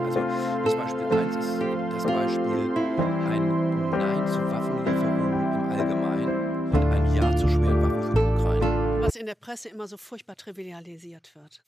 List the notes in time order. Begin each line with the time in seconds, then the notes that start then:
Already playing: C3 A3 C4 F4 A4 C5 F5 C6
0.15 A3 C4 F4
0.66 A4
1.10 F3 A3 C4 F4 A4
1.61 G4
2.04 A3 C4 F4 G4
2.51 C4 F4 A4
2.76 E4
2.97 E3 G3 C4 D#4 E4 G4 E5
3.02 C5
3.06 E4
3.93 G3 C4 G4
4.86 E3 G3 C4 E4 C5
5.32 G5
5.79 G3 C4 E4 E5
6.26 C4 E4 C5
6.72 D2 A2 D3 A3 D4 F4 A4 D5 D6
7.20 D4 F4 A4
7.44 D2
7.67 A3 D4 G4
8.14 A1 A4
8.59 D3 A3 D4 F4 E6
8.64 A4
9.08 D2